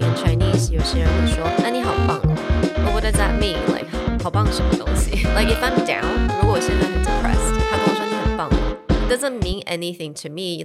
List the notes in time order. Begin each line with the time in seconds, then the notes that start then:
Already playing: D4
0.00 A#2 C4 F4 G#4 D5, closed hi-hat
0.16 snare
0.27 A#2, muted overdriven electric guitar stroke, kick, closed hi-hat
0.41 G#2 C4 F4 G#4 D5, kick
0.53 A#2, muted overdriven electric guitar stroke, snare, closed hi-hat
0.67 A#1
0.79 C4 F4 G#4 F5, kick, snare, open hi-hat
0.93 D2, muted overdriven electric guitar stroke
1.05 D#2 A#3 D#4 F4 G4 C#5, kick, crash
1.19 muted overdriven electric guitar stroke, snare
1.31 muted overdriven electric guitar stroke, kick, closed hi-hat
1.44 F2 A#3 F4 G4 C#5
1.57 snare, closed hi-hat
1.71 muted overdriven electric guitar stroke
1.82 F2 A#3 F4 G4 C#5, closed hi-hat
1.97 F2, muted overdriven electric guitar stroke
2.08 D#3 G4, muted overdriven electric guitar stroke, closed hi-hat
2.23 D#3, muted overdriven electric guitar stroke, kick
2.29 F4
2.33 A#3 D#4 F4 G4, closed hi-hat
2.37 C#5
2.49 D#2 A#3 F4 G4 C#5, kick, snare
2.62 muted overdriven electric guitar stroke, snare, closed hi-hat
2.75 D#2 A#3 F4 G4 D#5
2.86 F#1 F4, muted overdriven electric guitar stroke, open hi-hat
3.02 G1, muted overdriven electric guitar stroke, snare
3.13 G#1 A#3 D#4 F#4 C5, kick, closed hi-hat
3.28 muted overdriven electric guitar stroke
3.40 muted overdriven electric guitar stroke, kick, closed hi-hat
3.55 A#1 A#3 D#4 F#4 C5, snare
3.67 snare, closed hi-hat
3.81 muted overdriven electric guitar stroke
3.93 A#1 A#3 D#4 F#4 C5, closed hi-hat
4.07 A#1, muted overdriven electric guitar stroke, kick
4.19 G#2, muted overdriven electric guitar stroke, closed hi-hat
4.34 G#2, muted overdriven electric guitar stroke
4.45 A#3 D#4 F#4 C5, kick, closed hi-hat
4.59 C2 A#3 D#4 F#4 C5, kick
4.72 muted overdriven electric guitar stroke, snare, closed hi-hat
4.86 C2 A#3 D#4 F#4 D5
4.98 F#1, muted overdriven electric guitar stroke, kick, snare, open hi-hat
5.12 G1, muted overdriven electric guitar stroke
5.24 G#1 A#3 D#4 F#4 C5, kick, closed hi-hat
5.38 muted overdriven electric guitar stroke, snare
5.50 muted overdriven electric guitar stroke, kick, closed hi-hat
5.64 A#1 A#3 D#4 F4 F#4 C5
5.76 snare, closed hi-hat
5.90 muted overdriven electric guitar stroke
6.01 A#1 A#3 D#4 F#4 C5, closed hi-hat
6.16 A#1, muted overdriven electric guitar stroke
6.28 G#2 G#4, muted overdriven electric guitar stroke, closed hi-hat
6.43 G#2, muted overdriven electric guitar stroke, kick
6.54 A#3 D#4 F#4 C5, closed hi-hat
6.68 C2 A#3 D#4 F#4 C5, kick, snare
6.81 muted overdriven electric guitar stroke, snare, closed hi-hat
6.95 C2, muted overdriven electric guitar stroke
7.06 D#1 A#3 D#4 F#4 G#4, open hi-hat
7.10 C5
7.21 E1, muted overdriven electric guitar stroke, snare
7.31 F1 A3 A4, kick, closed hi-hat
7.35 D#4 G#4 C5
7.48 muted overdriven electric guitar stroke
7.59 muted overdriven electric guitar stroke, kick, closed hi-hat
7.73 F2 A3 D#4 G#4 C5, snare
7.85 snare, closed hi-hat
8.00 muted overdriven electric guitar stroke
8.12 A3 D#4 G#4 C5, closed hi-hat
8.26 muted overdriven electric guitar stroke, kick
8.51 F1 A3 D#4 G#4 C5, kick, snare, crash
8.89 F1 A3 D#4 G#4 C5, kick, snare, crash
9.42 A#1, kick, closed hi-hat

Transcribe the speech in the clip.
In Chinese, 有些人会说，啊，你好棒哦。”，But what does that mean? Like, 好棒什么东西? Like, if Yeah. I'm down, 如果我现在很 depressed, 他跟我说你很棒哦。It doesn't mean anything to me.